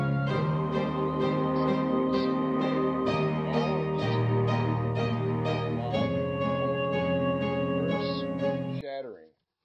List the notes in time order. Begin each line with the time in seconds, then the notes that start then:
Already playing: C#2 G#2 F3 C#4 G#4 F5 C#6
0.27 D#2 G3 C4 G4 C5 D#5 C6
0.31 D#2
0.72 G3 G4 C5
1.19 D#2 G3 G4 C5
1.24 D#3
1.67 G3 G4 C5
2.13 D#2 G3 G4 C5
2.59 G3 G4 C5
3.06 D#2 A#3 G4 D#5 A#5
3.53 A#3 G4 D#5
3.99 D#2 A#2 A#3 G4 D#5
4.48 A#3 G4 D#5
4.96 D#2 A#3 G4 D#5
5.46 A#3 G4 D#5
5.92 F1 F2 G#3 C#4 G#4 C#5 C#6
6.41 G#3 G#4 C#5
6.92 F1 F2 F3 G#3 G#4 C#5
7.41 G#3 G#4 C#5
7.89 F1 F2 G#3 G#4 C#5
8.39 G#3 G#4 C#5